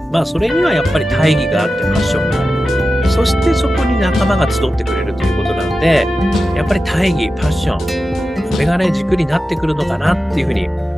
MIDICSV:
0, 0, Header, 1, 6, 480
1, 0, Start_track
1, 0, Tempo, 729040
1, 565, Time_signature, 12, 3, 24, 8
1, 5730, End_track
2, 0, Start_track
2, 0, Title_t, "Lead electric guitar"
2, 0, Program_c, 0, 29
2, 329, Note_on_c, 0, 71, 88
2, 557, Note_on_c, 0, 74, 89
2, 574, Note_off_c, 0, 71, 0
2, 1049, Note_on_c, 0, 71, 64
2, 1055, Note_off_c, 0, 74, 0
2, 1265, Note_off_c, 0, 71, 0
2, 1273, Note_on_c, 0, 71, 80
2, 1523, Note_off_c, 0, 71, 0
2, 1526, Note_on_c, 0, 69, 68
2, 1751, Note_off_c, 0, 69, 0
2, 1754, Note_on_c, 0, 71, 75
2, 1992, Note_off_c, 0, 71, 0
2, 1994, Note_on_c, 0, 69, 77
2, 2471, Note_on_c, 0, 67, 58
2, 2494, Note_off_c, 0, 69, 0
2, 2716, Note_off_c, 0, 67, 0
2, 2723, Note_on_c, 0, 67, 70
2, 2946, Note_on_c, 0, 69, 73
2, 2971, Note_off_c, 0, 67, 0
2, 3014, Note_off_c, 0, 69, 0
2, 3207, Note_on_c, 0, 69, 79
2, 3271, Note_off_c, 0, 69, 0
2, 3435, Note_on_c, 0, 65, 71
2, 4374, Note_off_c, 0, 65, 0
2, 5730, End_track
3, 0, Start_track
3, 0, Title_t, "Upright piano"
3, 0, Program_c, 1, 0
3, 563, Note_on_c, 1, 65, 53
3, 564, Note_on_c, 1, 69, 42
3, 566, Note_on_c, 1, 71, 52
3, 744, Note_off_c, 1, 65, 0
3, 744, Note_off_c, 1, 69, 0
3, 746, Note_off_c, 1, 71, 0
3, 817, Note_on_c, 1, 69, 44
3, 817, Note_on_c, 1, 71, 52
3, 819, Note_on_c, 1, 65, 49
3, 991, Note_off_c, 1, 69, 0
3, 991, Note_off_c, 1, 71, 0
3, 992, Note_off_c, 1, 65, 0
3, 1046, Note_on_c, 1, 69, 34
3, 1048, Note_on_c, 1, 65, 41
3, 1050, Note_on_c, 1, 71, 48
3, 1225, Note_off_c, 1, 69, 0
3, 1226, Note_off_c, 1, 65, 0
3, 1227, Note_off_c, 1, 71, 0
3, 1288, Note_on_c, 1, 71, 52
3, 1289, Note_on_c, 1, 65, 46
3, 1293, Note_on_c, 1, 69, 45
3, 1466, Note_off_c, 1, 71, 0
3, 1467, Note_off_c, 1, 65, 0
3, 1469, Note_off_c, 1, 69, 0
3, 1526, Note_on_c, 1, 71, 53
3, 1527, Note_on_c, 1, 69, 39
3, 1528, Note_on_c, 1, 65, 43
3, 1705, Note_off_c, 1, 71, 0
3, 1706, Note_off_c, 1, 65, 0
3, 1706, Note_off_c, 1, 69, 0
3, 1771, Note_on_c, 1, 65, 43
3, 1771, Note_on_c, 1, 69, 39
3, 1773, Note_on_c, 1, 71, 50
3, 1948, Note_off_c, 1, 65, 0
3, 1948, Note_off_c, 1, 69, 0
3, 1949, Note_off_c, 1, 71, 0
3, 2000, Note_on_c, 1, 69, 40
3, 2001, Note_on_c, 1, 65, 46
3, 2004, Note_on_c, 1, 71, 44
3, 2183, Note_off_c, 1, 65, 0
3, 2183, Note_off_c, 1, 69, 0
3, 2184, Note_off_c, 1, 71, 0
3, 2246, Note_on_c, 1, 69, 41
3, 2249, Note_on_c, 1, 65, 49
3, 2249, Note_on_c, 1, 71, 50
3, 2425, Note_off_c, 1, 69, 0
3, 2427, Note_off_c, 1, 65, 0
3, 2427, Note_off_c, 1, 71, 0
3, 2482, Note_on_c, 1, 71, 56
3, 2483, Note_on_c, 1, 69, 43
3, 2487, Note_on_c, 1, 65, 50
3, 2663, Note_off_c, 1, 71, 0
3, 2664, Note_off_c, 1, 69, 0
3, 2666, Note_off_c, 1, 65, 0
3, 2723, Note_on_c, 1, 65, 46
3, 2724, Note_on_c, 1, 69, 49
3, 2730, Note_on_c, 1, 71, 55
3, 2904, Note_off_c, 1, 65, 0
3, 2904, Note_off_c, 1, 69, 0
3, 2907, Note_off_c, 1, 71, 0
3, 2964, Note_on_c, 1, 65, 44
3, 2965, Note_on_c, 1, 69, 39
3, 2969, Note_on_c, 1, 71, 46
3, 3144, Note_off_c, 1, 65, 0
3, 3145, Note_off_c, 1, 69, 0
3, 3147, Note_off_c, 1, 71, 0
3, 3205, Note_on_c, 1, 69, 46
3, 3206, Note_on_c, 1, 71, 50
3, 3207, Note_on_c, 1, 65, 48
3, 3385, Note_off_c, 1, 69, 0
3, 3386, Note_off_c, 1, 65, 0
3, 3386, Note_off_c, 1, 71, 0
3, 3437, Note_on_c, 1, 69, 47
3, 3438, Note_on_c, 1, 71, 57
3, 3439, Note_on_c, 1, 65, 57
3, 3621, Note_off_c, 1, 69, 0
3, 3622, Note_off_c, 1, 65, 0
3, 3622, Note_off_c, 1, 71, 0
3, 3681, Note_on_c, 1, 69, 44
3, 3683, Note_on_c, 1, 71, 47
3, 3684, Note_on_c, 1, 65, 48
3, 3863, Note_off_c, 1, 69, 0
3, 3864, Note_off_c, 1, 71, 0
3, 3865, Note_off_c, 1, 65, 0
3, 3931, Note_on_c, 1, 65, 45
3, 3935, Note_on_c, 1, 69, 39
3, 3937, Note_on_c, 1, 71, 44
3, 4108, Note_off_c, 1, 65, 0
3, 4110, Note_off_c, 1, 69, 0
3, 4112, Note_off_c, 1, 71, 0
3, 4174, Note_on_c, 1, 65, 52
3, 4177, Note_on_c, 1, 71, 70
3, 4179, Note_on_c, 1, 69, 51
3, 4350, Note_off_c, 1, 65, 0
3, 4351, Note_off_c, 1, 71, 0
3, 4352, Note_off_c, 1, 69, 0
3, 4418, Note_on_c, 1, 65, 49
3, 4421, Note_on_c, 1, 69, 50
3, 4421, Note_on_c, 1, 71, 62
3, 4592, Note_off_c, 1, 65, 0
3, 4593, Note_off_c, 1, 69, 0
3, 4593, Note_off_c, 1, 71, 0
3, 4651, Note_on_c, 1, 65, 50
3, 4656, Note_on_c, 1, 69, 46
3, 4656, Note_on_c, 1, 71, 53
3, 4829, Note_off_c, 1, 65, 0
3, 4831, Note_off_c, 1, 69, 0
3, 4831, Note_off_c, 1, 71, 0
3, 4893, Note_on_c, 1, 69, 50
3, 4894, Note_on_c, 1, 65, 55
3, 4895, Note_on_c, 1, 71, 63
3, 5070, Note_off_c, 1, 65, 0
3, 5070, Note_off_c, 1, 69, 0
3, 5071, Note_off_c, 1, 71, 0
3, 5136, Note_on_c, 1, 65, 57
3, 5142, Note_on_c, 1, 69, 50
3, 5143, Note_on_c, 1, 71, 60
3, 5312, Note_off_c, 1, 65, 0
3, 5314, Note_off_c, 1, 69, 0
3, 5315, Note_off_c, 1, 71, 0
3, 5386, Note_on_c, 1, 69, 53
3, 5388, Note_on_c, 1, 65, 53
3, 5389, Note_on_c, 1, 71, 58
3, 5557, Note_off_c, 1, 69, 0
3, 5558, Note_off_c, 1, 65, 0
3, 5558, Note_off_c, 1, 71, 0
3, 5609, Note_on_c, 1, 65, 62
3, 5613, Note_on_c, 1, 69, 59
3, 5617, Note_on_c, 1, 71, 65
3, 5730, Note_off_c, 1, 65, 0
3, 5730, Note_off_c, 1, 69, 0
3, 5730, Note_off_c, 1, 71, 0
3, 5730, End_track
4, 0, Start_track
4, 0, Title_t, "Tonewheel organ"
4, 0, Program_c, 2, 16
4, 574, Note_on_c, 2, 57, 46
4, 578, Note_on_c, 2, 65, 51
4, 579, Note_on_c, 2, 59, 52
4, 3423, Note_off_c, 2, 57, 0
4, 3424, Note_off_c, 2, 59, 0
4, 3424, Note_off_c, 2, 65, 0
4, 3432, Note_on_c, 2, 59, 49
4, 3432, Note_on_c, 2, 65, 50
4, 3439, Note_on_c, 2, 69, 52
4, 5730, Note_off_c, 2, 59, 0
4, 5730, Note_off_c, 2, 65, 0
4, 5730, Note_off_c, 2, 69, 0
4, 5730, End_track
5, 0, Start_track
5, 0, Title_t, "Fingered electric bass"
5, 0, Program_c, 3, 33
5, 558, Note_on_c, 3, 43, 72
5, 1259, Note_off_c, 3, 43, 0
5, 1282, Note_on_c, 3, 38, 63
5, 1982, Note_off_c, 3, 38, 0
5, 2005, Note_on_c, 3, 41, 70
5, 2703, Note_off_c, 3, 41, 0
5, 2721, Note_on_c, 3, 45, 69
5, 3422, Note_off_c, 3, 45, 0
5, 3447, Note_on_c, 3, 43, 64
5, 4145, Note_off_c, 3, 43, 0
5, 4167, Note_on_c, 3, 41, 71
5, 4865, Note_off_c, 3, 41, 0
5, 4885, Note_on_c, 3, 40, 67
5, 5585, Note_off_c, 3, 40, 0
5, 5600, Note_on_c, 3, 38, 82
5, 5730, Note_off_c, 3, 38, 0
5, 5730, End_track
6, 0, Start_track
6, 0, Title_t, "Drums"
6, 560, Note_on_c, 9, 42, 69
6, 562, Note_on_c, 9, 36, 95
6, 626, Note_off_c, 9, 42, 0
6, 628, Note_off_c, 9, 36, 0
6, 808, Note_on_c, 9, 42, 52
6, 874, Note_off_c, 9, 42, 0
6, 1046, Note_on_c, 9, 42, 56
6, 1111, Note_off_c, 9, 42, 0
6, 1284, Note_on_c, 9, 42, 71
6, 1297, Note_on_c, 9, 38, 82
6, 1350, Note_off_c, 9, 42, 0
6, 1363, Note_off_c, 9, 38, 0
6, 1527, Note_on_c, 9, 42, 60
6, 1593, Note_off_c, 9, 42, 0
6, 1766, Note_on_c, 9, 42, 57
6, 1832, Note_off_c, 9, 42, 0
6, 2008, Note_on_c, 9, 36, 89
6, 2012, Note_on_c, 9, 42, 68
6, 2074, Note_off_c, 9, 36, 0
6, 2078, Note_off_c, 9, 42, 0
6, 2250, Note_on_c, 9, 42, 55
6, 2316, Note_off_c, 9, 42, 0
6, 2485, Note_on_c, 9, 42, 52
6, 2551, Note_off_c, 9, 42, 0
6, 2727, Note_on_c, 9, 42, 69
6, 2740, Note_on_c, 9, 38, 98
6, 2793, Note_off_c, 9, 42, 0
6, 2806, Note_off_c, 9, 38, 0
6, 2966, Note_on_c, 9, 42, 48
6, 3032, Note_off_c, 9, 42, 0
6, 3204, Note_on_c, 9, 42, 50
6, 3270, Note_off_c, 9, 42, 0
6, 3445, Note_on_c, 9, 42, 68
6, 3447, Note_on_c, 9, 36, 92
6, 3511, Note_off_c, 9, 42, 0
6, 3513, Note_off_c, 9, 36, 0
6, 3687, Note_on_c, 9, 42, 46
6, 3753, Note_off_c, 9, 42, 0
6, 3924, Note_on_c, 9, 42, 47
6, 3989, Note_off_c, 9, 42, 0
6, 4162, Note_on_c, 9, 42, 56
6, 4175, Note_on_c, 9, 38, 85
6, 4228, Note_off_c, 9, 42, 0
6, 4241, Note_off_c, 9, 38, 0
6, 4405, Note_on_c, 9, 42, 50
6, 4471, Note_off_c, 9, 42, 0
6, 4644, Note_on_c, 9, 42, 53
6, 4710, Note_off_c, 9, 42, 0
6, 4886, Note_on_c, 9, 36, 86
6, 4886, Note_on_c, 9, 42, 68
6, 4952, Note_off_c, 9, 36, 0
6, 4952, Note_off_c, 9, 42, 0
6, 5131, Note_on_c, 9, 42, 59
6, 5197, Note_off_c, 9, 42, 0
6, 5364, Note_on_c, 9, 42, 45
6, 5430, Note_off_c, 9, 42, 0
6, 5604, Note_on_c, 9, 42, 75
6, 5618, Note_on_c, 9, 38, 101
6, 5670, Note_off_c, 9, 42, 0
6, 5684, Note_off_c, 9, 38, 0
6, 5730, End_track
0, 0, End_of_file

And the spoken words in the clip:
まあ、それにはやっぱり大義があって、パッションがある。そしてそこに仲間が集ってくれるということなんで、やっぱり大義、パッション、これがね、軸になってくるのかなっていうふうに、